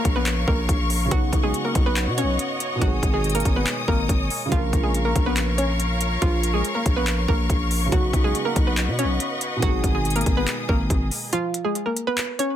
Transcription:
Already playing: C#3 F3 A#3 F4 A#4 C#5 F5 C#6, downlifter
0.05 A#1, kick, closed hi-hat
0.16 B3 B4
0.26 clap, closed hi-hat
0.48 A#1 A#3 A#4, kick
0.69 A#1, kick, closed hi-hat
0.90 open hi-hat
1.05 C#3 F#3
1.11 B1 F#3 B3 D#4 F#4 C#5 D#5 F#5, kick, closed hi-hat
1.17 F#4
1.33 B1, kick, closed hi-hat
1.43 G#3 G#4
1.54 closed hi-hat
1.65 A#3 A#4
1.75 B1, kick, closed hi-hat
1.86 B3 B4
1.96 clap, closed hi-hat
2.07 B2
2.18 C#4 C#5, closed hi-hat
2.23 B1
2.39 closed hi-hat
2.60 closed hi-hat
2.75 B2 D#3
2.81 G#1 F#3 G#3 D#4 F#4 G#5 D#6, kick, closed hi-hat
2.87 G#4
3.03 G#1, kick, closed hi-hat
3.14 G#3 G#4
3.24 closed hi-hat
3.30 closed hi-hat
3.35 A#3 A#4, closed hi-hat
3.40 closed hi-hat
3.45 G#1, kick, closed hi-hat
3.56 B3 B4
3.67 clap, closed hi-hat
3.88 G#1 A#3 A#4, kick
4.09 G#1, kick, closed hi-hat
4.30 open hi-hat
4.46 C#3 F3
4.52 A#1 F3 A#3 F4 A#4 C#5 F5 C#6, kick, closed hi-hat
4.58 A#4
4.73 A#1, kick, closed hi-hat
4.84 G#3 G#4
4.94 closed hi-hat
5.05 A#3 A#4
5.16 A#1, kick, closed hi-hat
5.26 B3 B4
5.37 clap, closed hi-hat
5.58 C#4 C#5, closed hi-hat
5.80 closed hi-hat
6.01 closed hi-hat
6.22 A#1 F3 F4, kick, closed hi-hat
6.43 closed hi-hat
6.54 G#3 G#4
6.65 closed hi-hat
6.75 A#3 A#4
6.86 A#1, kick, closed hi-hat
6.96 B3 B4
7.07 clap, closed hi-hat
7.28 A#1 A#3 A#4, kick
7.50 A#1, kick, closed hi-hat
7.71 open hi-hat
7.86 C#3 F#3
7.92 B1 F#3 B3 D#4 F#4 B4 D#5 F#5, kick, closed hi-hat
7.98 F#4
8.13 B1, kick, closed hi-hat
8.24 G#3 G#4
8.35 closed hi-hat
8.45 A#3 A#4
8.56 B1, kick, closed hi-hat
8.67 B3 B4
8.77 clap, closed hi-hat
8.88 B2
8.99 C#4 C#5, closed hi-hat
9.04 B1
9.20 closed hi-hat
9.41 closed hi-hat
9.56 B2 D#3
9.62 G#1 F#3 G#3 D#4 F#4 G#4 G#5 D#6, kick, closed hi-hat
9.68 G#4
9.84 G#1, kick, closed hi-hat
9.95 G#3 G#4
10.05 closed hi-hat
10.10 closed hi-hat
10.16 A#3 A#4, closed hi-hat
10.21 closed hi-hat
10.26 G#1, kick, closed hi-hat
10.37 B3 B4
10.47 clap, closed hi-hat
10.69 G#1 A#3 A#4, kick
10.90 G#1, kick, closed hi-hat
11.11 open hi-hat
11.33 F3 F4, closed hi-hat
11.54 closed hi-hat
11.65 G#3 G#4
11.75 closed hi-hat
11.86 A#3 A#4
11.97 closed hi-hat
12.07 B3 B4
12.18 clap, closed hi-hat
12.39 C#4 C#5, closed hi-hat

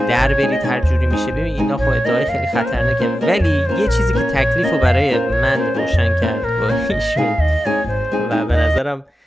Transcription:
Already playing: C4 D#4 C5
0.00 G#4
0.17 G#1 C#5
0.41 G#3 C4 D#4 G#4
0.52 D#5
0.62 G#3 C4 D#4 G#4 C#5
0.83 D#2 C5
1.10 G#3 C4 D#4 G#4
1.31 G#1
1.58 G#3 C4 D#4 G#4
1.78 A#1 C#5
2.05 A#3 C#4 F4 A#4 D#5
2.27 F2 F5
2.53 A#3 C#4 F4 A#4 C5
2.59 A#4
2.65 C5
2.74 A#1 C#5
2.99 A#3 C#4 F4 A#4 C5
3.21 A#3 C#4 F4 A#4 D#5
3.40 F2 C#5
3.66 A#3 C#4 F4 C5
3.71 A#4
3.86 A#1 A#4
4.13 A#3 C#4 F4 A#4
4.17 C#5
4.34 A#1 C#5
4.63 A#3 C#4 F4 A#4 D#5
4.82 F2 F5
5.10 A#3 C#4 F4 A#4 C5
5.29 A#1 C#5
5.54 A#3 C#4 F4 A#4
5.58 C5
5.74 A#3 C#4 F4 A#4
5.79 D#5
5.93 F2
5.98 C#5
6.22 A#3 C#4 F4 A#4 C5
6.42 A#1 A#4
6.69 A#3 C#4 F4 A#4 C#5
6.90 G#1 D#5
7.17 G#3 C4 D#4 G#4 F5
7.38 D#2 D#5
7.65 G#3 C4 D#4 G#4 C#5
7.84 G#1 C5
8.12 G#3 C4 D#4 G#4
8.31 G#3 C4 D#4 G#4
8.49 D#2 D#5
8.75 G#3

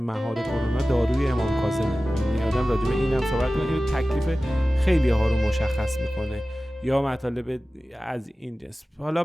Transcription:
0.14 C4
0.36 E4
0.43 C2 E3 A3 D4 G4 B4, ride
0.50 D4
0.79 E4, hi-hat pedal, ride
1.14 F#4, ride
1.25 snare
1.37 E3 A3 D4 E4 G4 B4, snare
1.48 C2, ride
1.82 D#3 G#3 C#4 F#4 A#4, ride
2.05 E3 A3 D4 G4 B4
2.16 C4, hi-hat pedal, ride
2.38 E4, ride
2.51 G1 F#4, ride
2.85 D3 G3 C4 G4 A4 F#5, hi-hat pedal, ride
3.19 A4, ride
3.40 G4, kick, ride
3.53 C2 E3 A3 D4 G4 B4
3.87 hi-hat pedal, ride
4.09 E3 A3 D4 G4 D5
4.22 ride
4.38 C2 C3 A3
4.42 D4 C5, kick, crash
4.47 E4 C5

